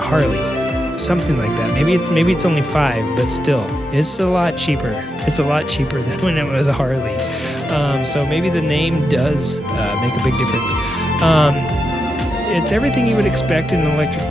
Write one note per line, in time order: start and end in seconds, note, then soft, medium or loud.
0.00 0.94 G3 soft
0.07 0.50 C2 soft
0.07 0.97 C3 soft
0.07 0.18 C4 soft
0.07 0.29 C5 medium
0.07 0.98 E6 soft
0.19 0.30 E4 soft
0.29 0.42 G4 soft
0.29 0.52 D5 medium
0.42 0.53 A#4 soft
0.53 0.64 G4 soft
0.53 0.76 E5 medium
0.64 0.76 E4 soft
0.76 0.87 C4 soft
0.88 0.99 E4 soft
0.98 1.41 D2 soft
0.98 1.43 D3 soft
0.98 2.35 F3 medium
0.98 1.09 A3 soft
0.98 2.82 D6 soft
1.09 1.21 D4 soft
1.21 1.33 F4 soft
1.32 1.44 A4 soft
1.43 1.86 A#1 soft
1.43 2.83 A#2 soft
1.43 1.54 A#3 soft
1.43 1.65 F4 medium
1.54 1.66 D4 soft
1.65 1.78 F4 soft
1.65 1.89 D5 medium
1.77 1.89 A#4 soft
1.88 2.00 F4 soft
1.88 2.23 C5 medium
2.00 2.12 D4 soft
2.12 2.24 A#3 soft
2.23 2.35 D4 soft
2.23 2.36 A#4 medium
2.35 2.81 D3 soft
2.35 2.46 A#3 soft
2.35 2.70 G4 soft
2.46 2.58 D4 soft
2.58 2.70 G4 soft
2.70 2.82 A#4 soft
2.70 2.80 A#4 soft
2.81 3.26 C2 soft
2.81 4.02 C3 soft
2.81 3.24 F3 soft
2.81 3.28 A#4 soft
2.81 4.00 C6 soft
2.94 3.06 A3 soft
3.05 3.17 C4 soft
3.16 3.29 F4 soft
3.29 3.51 F3 soft
3.29 3.99 A4 soft
3.52 3.76 D4 soft
3.76 4.11 C4 soft
4.11 4.16 A#3 soft
4.21 6.91 F1 soft
4.21 6.91 F2 soft
4.21 4.44 A3 soft
4.21 4.44 A4 soft
4.21 4.87 C5 soft
4.21 4.87 F5 soft
4.45 4.68 C4 soft
4.45 4.68 C5 soft
4.68 4.91 A3 soft
4.68 4.91 A4 soft
4.90 5.14 C4 soft
4.90 5.14 C5 soft
4.90 4.99 E5 soft
4.90 5.14 G5 medium
5.13 5.35 A3 soft
5.13 5.35 A4 soft
5.13 5.58 F5 soft
5.13 5.58 A5 soft
5.37 5.59 C4 soft
5.37 5.59 C5 soft
5.58 5.81 G3 soft
5.58 5.81 G4 soft
5.58 6.70 A#4 soft
5.58 6.72 D5 soft
5.83 6.05 A#3 soft
5.83 6.05 F4 soft
6.05 6.28 G3 soft
6.05 6.27 G4 soft
6.27 6.50 A#3 soft
6.27 6.50 F4 soft
6.50 6.71 G3 soft
6.50 6.71 G4 soft
6.71 6.94 A#3 soft
6.71 6.94 F4 soft
6.93 8.27 E1 soft
6.93 8.27 E2 soft
6.93 7.15 C4 soft
6.93 7.15 G4 soft
6.93 7.58 C5 soft
6.93 7.57 E5 medium
7.16 7.39 A#3 soft
7.16 7.39 E4 soft
7.38 7.61 C4 soft
7.38 7.61 G4 soft
7.61 7.84 A#3 soft
7.61 7.84 E4 soft
7.61 7.85 D5 soft
7.61 7.84 F5 medium
7.84 8.05 C4 soft
7.84 8.05 G4 soft
7.84 8.28 E5 soft
7.84 8.29 G5 medium
8.06 8.29 A#3 soft
8.06 8.29 E4 soft
8.29 9.63 F1 soft
8.29 9.63 F2 soft
8.29 8.50 C4 soft
8.29 8.50 F4 soft
8.29 9.41 A4 soft
8.29 9.40 C5 medium
8.51 8.74 A3 soft
8.51 8.74 A4 soft
8.74 8.96 C4 soft
8.74 8.96 F4 soft
8.96 9.18 A3 soft
8.96 9.19 A4 soft
9.18 9.39 C4 soft
9.18 9.39 F4 soft
9.40 9.63 A3 soft
9.40 9.63 A4 soft
9.62 10.93 G1 soft
9.62 10.92 G2 soft
9.62 10.93 A#3 soft
9.62 10.93 E4 soft
9.62 10.26 G5 medium
9.62 10.25 C6 medium
10.29 10.52 A#5 medium
10.29 10.52 D6 medium
10.51 10.75 C6 medium
10.51 10.74 E6 medium
10.73 10.97 A#5 medium
10.73 10.96 D6 medium
10.95 11.86 F1 medium
10.95 11.86 F2 medium
10.95 11.82 A3 medium
10.95 13.18 F4 medium
10.95 11.41 A5 medium
10.95 11.40 C6 medium
11.41 12.29 F5 medium
11.41 12.31 A5 medium
11.86 12.31 D#2 medium
11.86 12.28 C4 medium
12.31 12.75 D2 soft
12.31 12.75 D2 medium
12.31 12.73 A#3 medium
12.31 12.64 F5 medium
12.31 12.64 A#5 medium
12.64 12.69 D5 medium
12.64 12.77 F5 medium
12.75 13.69 C2 medium
12.75 13.18 A3 soft
12.75 13.09 E5 medium
12.75 13.09 G5 medium
13.10 13.22 D5 medium
13.10 13.22 F5 medium
13.21 13.65 A#3 soft
13.21 13.65 G4 soft
13.21 13.44 C5 medium
13.21 13.44 E5 medium
13.44 13.68 E5 medium
13.44 13.68 G5 medium
13.68 14.29 F1 soft
13.68 14.29 F2 soft
13.68 14.29 A3 soft
13.68 14.29 A4 soft
13.68 14.16 E5 medium
13.68 14.16 G5 medium
14.16 14.29 C5 soft
14.16 14.29 F5 medium